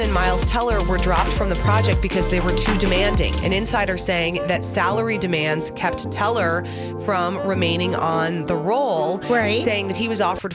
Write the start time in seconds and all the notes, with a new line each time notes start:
Already playing: C2 G3 C4 D#4 A#4 C5 C6
0.05 G4, closed hi-hat
0.14 G1 G3 A#3 F4 A4 C5 A#5 C6
0.23 F4 A#4, open hi-hat
0.28 closed hi-hat
0.33 A4 A#4
0.42 G1 G3 A#3 F4 A4 C5 C6, kick, closed hi-hat
0.52 A#4
0.61 F4, closed hi-hat
0.70 G1 G3 A#3 F4 A4 A#4 C5 C6
0.80 F4, closed hi-hat
0.89 D5
0.98 G1 G3 A#3 F4 A4 C5 C6, closed hi-hat
1.08 A4
1.17 G1 G3 A#3 F4 A4 C5 C6, clap, closed hi-hat
1.27 A#4, snare
1.36 G1 G3 A#3 F4 A4 C5 D5 C6, kick, closed hi-hat
1.46 A#4
1.55 F4, closed hi-hat
1.64 G2 G3 A#3 F4 A4 C5 D5 C6
1.74 F4, open hi-hat
1.78 closed hi-hat
1.83 A4 A#4
1.92 D1 F#3 D4 D#4 F#4 A4 A#4 C5, kick, closed hi-hat
2.02 D5
2.11 F#4 A4, snare, closed hi-hat
2.20 D1 F#3 D4 D#4 A4 C5 D5 C6
2.30 F#4, closed hi-hat
2.39 F#5, clap
2.48 D1 F#3 D4 D#4 F#4 A4 C5 C6, closed hi-hat
2.58 C5
2.67 D1 F#3 D4 D#4 F#4 A4 C5 C6, clap, closed hi-hat
2.77 D5
2.86 D1 F#3 D4 D#4 F#4 A4 C5 C6, snare, closed hi-hat
2.95 F#4 D5, snare
3.05 F#4, closed hi-hat
3.14 D2 F#3 D4 D#4 A4 C5 F#5 C6, kick
3.23 F#4, closed hi-hat
3.28 closed hi-hat
3.33 C5, closed hi-hat
3.38 G2 A#3, closed hi-hat
3.42 A#3 C4 D4 F4 A4 C5 G5, crash, impact
4.36 D5
4.54 G2 A#3 C4 D4 F4 A4
4.83 A#4
4.90 C3 A#3 D#4 G4 A#4 C5 D5 G5
5.11 A#4
5.48 A#4
5.58 A#4
5.86 C5
6.04 G2 A#3 C4 D4 F4 A4
6.23 G3 A#3 C4 F4 A4 A#4 C5 G5
6.33 A#4
6.40 G2 A#3 C4 D4 F4
6.44 A4
7.36 D5
7.54 G2 A#3 C4 D4 F4 A4
7.83 A#4
7.91 C4 D#4 F#4 A4 A#4 D5 F#5
8.11 A4
8.48 A4
8.95 F#4
9.05 F#4
9.22 D3 C4 D#4 F#4 D5
9.40 G2 A#3 C4 D4 F4 A4 C5 G5
9.44 A4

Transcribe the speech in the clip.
and Miles Teller were dropped from the project because they were too demanding. An insider saying that salary demands kept Teller from remaining on the role, Right. saying that he was offered